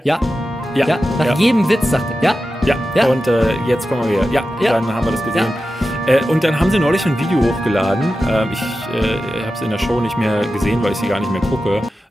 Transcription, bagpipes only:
0.15 A#2 A#3 C5
0.23 A#4
0.59 G#4 C5
0.81 G#4 A#4
1.04 A#4
1.40 C5
1.44 A#4
1.64 C5
1.74 D#5
1.83 D5
2.23 D#5
2.43 F5
2.51 D#5 G5
2.63 D5
3.41 A#4 F5
3.83 G#4
3.99 G#4 A#4
4.15 C5
4.23 A#4
4.58 C5
4.62 A#4
4.82 A#4 C5
4.93 C5 D#5
5.03 D5
5.38 F5
5.43 D#5
5.57 G5
5.63 F5
5.83 D5
6.60 D5 F5
6.99 G5
7.03 F5
7.19 A#5
7.23 G5
7.43 G#5
7.50 A#5
7.57 G#5
7.82 G5
8.01 D#5
8.10 A#5
8.14 G5
8.21 F5
8.58 F5 G5
8.72 G5
8.77 F5
8.82 D#5
9.02 F5
9.42 D5
9.82 A#4
10.21 G#4
10.38 G#4 A#4
10.54 C5
10.61 A#4
10.97 C5
11.01 A#4
11.21 C5
11.42 A#4

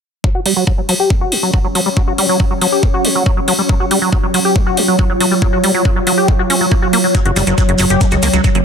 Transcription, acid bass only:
0.24 F#3
0.35 F#4
0.46 G3
0.56 F#3
0.67 F#3
0.78 F#3
0.89 F#3
1.00 G4
1.10 G3
1.21 F#4
1.32 F#3
1.43 F#3
1.54 F#3
1.64 F#3
1.75 F#3
1.86 G3
1.97 F#3
2.07 F#4
2.18 G3
2.29 F#3
2.40 F#3
2.51 F#3
2.61 F#3
2.72 G4
2.83 G3
2.94 F#4
3.05 F#3
3.15 F#3
3.26 F#3
3.37 F#3
3.48 F#3
3.59 G3
3.69 F#3
3.80 F#4
3.91 G3
4.02 F#3
4.12 F#3
4.23 F#3
4.34 F#3
4.45 G4
4.56 G3
4.66 F#4
4.77 F#3
4.88 F#3
4.99 F#3
5.10 F#3
5.20 F#3
5.31 G3
5.42 F#3
5.53 F#4
5.64 G3
5.74 F#3
5.85 F#3
5.96 F#3
6.07 F#3
6.18 G4
6.28 G3
6.39 F#4
6.50 C#4
6.61 F#3
6.71 A#3
6.82 F#4
6.93 A#3
7.04 F#3
7.15 F#3
7.25 F#4
7.36 G3
7.47 F#3
7.58 F#3
7.69 F#3
7.79 F#3
7.90 G4
8.01 G3
8.12 F#4
8.23 A#3
8.33 F#3
8.44 F#3
8.55 F#3

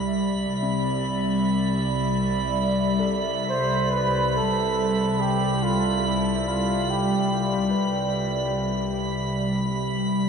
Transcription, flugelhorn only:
3.50 C5
3.90 B4
4.37 A4
5.20 G4
5.63 F4
6.06 E4
6.48 F4
6.90 G4

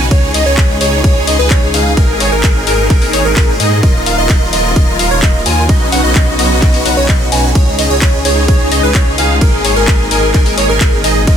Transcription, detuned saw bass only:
0.11 C#2
0.34 C#2
0.46 C#2
0.58 C#2
0.81 C#2
1.04 C#2
1.27 C#2
1.39 C#2
1.51 C#2
1.74 C#2
1.97 G#1
2.20 G#1
2.32 G#1
2.44 G#1
2.67 G#1
2.90 G#1
3.14 G#1
3.25 G#1
3.37 G#1
3.60 G#2
3.83 D#1
4.06 D#1
4.18 D#1
4.30 D#1
4.53 D#1
4.76 D#1
4.99 D#1
5.11 D#1
5.23 D#1
5.46 D#2
5.69 B1
5.93 B1
6.04 B1
6.16 B1
6.39 B1
6.62 B1
6.86 B1
6.97 B1
7.09 B1
7.32 B1
7.55 C#2
7.79 C#2
7.90 C#2
8.02 C#2
8.25 C#2
8.48 C#2
8.72 C#2
8.83 C#2
8.95 C#2
9.18 C#2
9.41 G#1
9.65 G#1
9.76 G#1
9.88 G#1
10.11 G#1
10.34 G#1
10.58 G#1
10.69 G#1
10.81 G#1
11.04 G#1
11.27 D#1

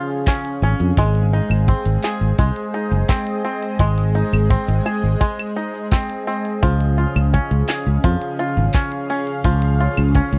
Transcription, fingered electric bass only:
0.62 G#1
0.80 F2
0.97 G#1
1.50 G#1
1.86 G#1
2.21 G#1
2.38 C2
2.91 F#1
3.79 G#1
4.33 G#1
4.68 G#1
5.03 G#1
6.63 C#2
7.16 C#2
7.51 C#2
7.86 C#2
8.04 F2
8.57 G#1
9.44 C#2
9.98 C#2
10.33 C#2

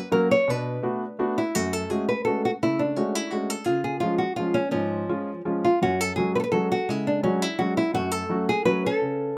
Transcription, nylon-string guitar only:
Already playing: B4
0.12 A#4
0.31 C#5
0.50 D4 B4
1.38 E4
1.55 A3 F#4
1.73 A4
1.90 G#4
2.09 B4
2.25 A4
2.45 F#4
2.63 A3 E4
2.79 D4
2.96 C#4
3.15 E4
3.30 F#4
3.50 A4
3.64 F4 G#4
3.84 G#4
4.00 F4
4.18 F#4
4.36 F4
4.54 C#4
4.71 F3 C#4
5.65 F4
5.83 C#4 F#4
6.01 A4
6.16 G#4
6.35 B4
6.40 A4 B4
6.52 A4
6.72 F#4
6.89 G#3 E4
7.07 D4
7.24 C#4
7.42 E4
7.59 F#4
7.77 E4
7.94 A3 F#4
8.11 A4
8.49 G#4
8.65 B4
8.86 C#4 A4

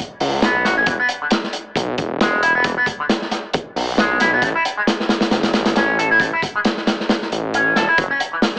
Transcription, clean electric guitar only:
0.43 B3
0.65 F#4
0.78 C#4
0.87 E3
1.00 B3
1.22 D3
2.21 G#3
2.43 E4
2.55 B3
2.65 E3
2.78 B3
3.00 D3
3.99 G#3
4.21 E4
4.33 B3
4.43 A3
4.55 E4
4.77 G#3
5.76 C#4
5.99 A4
6.11 E4
6.21 A3
6.33 E4
6.56 G#3
7.54 C#4
7.76 A4
7.89 E4
7.99 F#3
8.11 C#4
8.33 E3

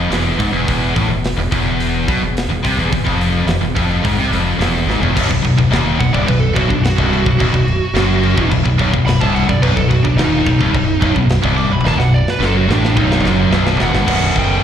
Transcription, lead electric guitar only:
6.00 F#5
6.14 D5
6.26 B4
6.40 A4
6.54 F#4
6.69 D4
6.83 F#4
9.06 B5
9.21 A5
9.35 F#5
9.49 D5
9.62 B4
9.76 A4
9.89 F#4
10.03 D4
10.18 D#4
11.57 D6
11.72 B5
11.87 A5
11.99 F#5
12.14 D5
12.30 B4
12.45 A4
12.57 F#4
12.72 D4
12.98 D#4
13.83 F#5
14.39 G5

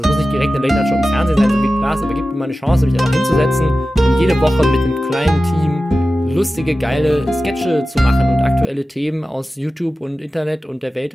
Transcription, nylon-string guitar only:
0.04 C#3
0.70 C#4 D#4 F4
1.37 G#3
2.02 C#4 D#4 F4
2.66 C3
3.32 C4 F4 G4
3.96 C3
4.61 C4 E4 G4
5.25 F3
5.90 C4 F4 G#4
6.58 C3
6.92 C5
7.10 D#5
7.27 C4 F4 G#4 F5
7.44 G5
7.61 F5
7.97 C3

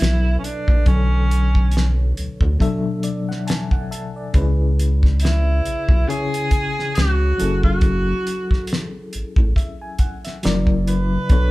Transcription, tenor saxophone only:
Already playing: E4
0.38 C#4
0.44 D4
0.88 C#4
5.22 E4
6.08 G#4
6.95 F#4
7.64 F#4
10.88 B4

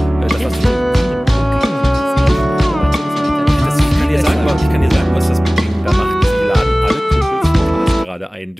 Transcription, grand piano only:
Already playing: D3 F#3 A3 C#4 E4
2.26 D3 F#3 A3 C#5
2.31 D4
2.37 E4
4.26 D#3 F#3 A3 C4 F4 F#5
4.47 A5
4.60 A5
4.90 E3 G3 B3 C#4
4.95 F4
5.02 F#4
7.54 E3 G3 B3
7.58 C#4 A4

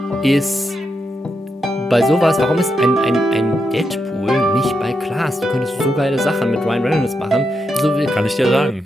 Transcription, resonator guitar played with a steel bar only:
Already playing: G4
1.63 G5
2.01 E5
2.21 D5
2.39 B4
2.57 A4
2.78 G4
2.96 E4
3.14 E4
4.28 D5
5.42 B4
5.80 A4
6.18 B4
6.92 G5
7.31 E5
7.69 D5
8.07 B4
8.45 A#4

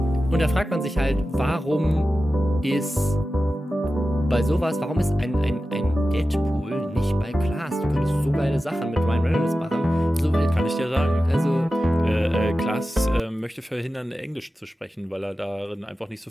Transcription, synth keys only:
Already playing: A3 F4 G4
0.33 A3 F4 C5
0.71 A3 F4 C5
0.96 G3 D4 B4
1.33 G3 D4 B4
1.71 G3 D4 B4
1.96 G3 D4 G4
2.33 G3 D4 B4
2.71 G3 D4 B4
2.96 G3 D4 B4
3.33 G3 D4 B4
3.71 G3 D4 D5
3.96 G3 D4 B4
4.33 G3 D4 B4
4.71 G3 D4 B4
4.96 G3 D4 F4
5.33 G3 D4 B4
5.71 G3 D4 B4
5.96 G3 D4 D5
6.33 G3 D4 G4
6.71 G3 D4 D5
6.96 G3 D4 B4
7.33 G3 D4 F4
7.71 G3 D4 A4
7.96 G3 D4 B4
8.33 G3 D4 E4
8.71 G3 D4 F4
8.96 G#3 B3 E4 B4
9.33 G#3 B3 E4 B4
9.71 G#3 B3 E4 B4
10.33 G#3 B3 E4 D5
10.58 G#3 B3 E4 B4
10.96 G#3 B3 E4 D5
11.33 G#3 B3 E4 B4
11.71 G#3 B3 E4 B4
12.33 G#3 B3 E4 B4
12.58 G#3 B3 E4 B4
12.96 A3 C4 E4 C5

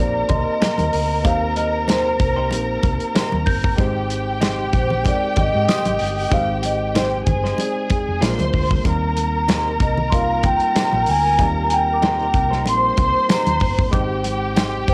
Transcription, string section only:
Already playing: A#4 A#5
3.78 G4 G5
7.27 G#4 G#5
8.22 C5 C6
8.87 A#4 A#5
12.66 C5 C6
13.93 G4 G5

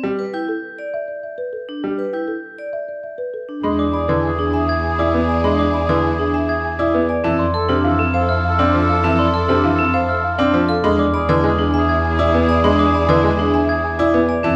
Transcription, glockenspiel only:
0.34 G6
2.14 G6
3.79 D6
4.09 G#6
4.69 G#6
4.99 D6
5.59 D6
5.89 G#6
6.49 G#6
6.79 D6
7.39 C6
7.69 F6
8.29 F6
8.59 D6
9.19 C6
9.49 F6
10.09 F6
10.39 D6
10.99 D6
11.29 G#6
11.89 G#6
12.19 D6
12.79 D6
13.09 G#6
13.69 G#6
13.99 D6

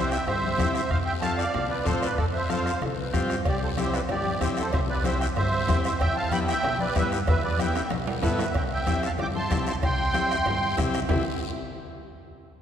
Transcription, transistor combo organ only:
Already playing: C4 E4 G4
0.58 C4 E4 G4
1.21 C4 F4 A4
1.85 C4 F4 C5
2.49 C4 F4 A4
3.13 C4 F4 G4
3.78 C4 E4 G4
4.41 C4 E4 G4
5.03 C4 E4 G4
5.68 C4 E4 G4
6.32 B3 E4 G4
6.95 B3 E4 G4
7.59 B3 E4 G4
8.22 B3 E4 A4
8.86 C4 E4 G4
9.50 C4 E4 G4
10.13 C4 E4 G4
10.77 C4 E4 G4
11.09 C4 E4 G4

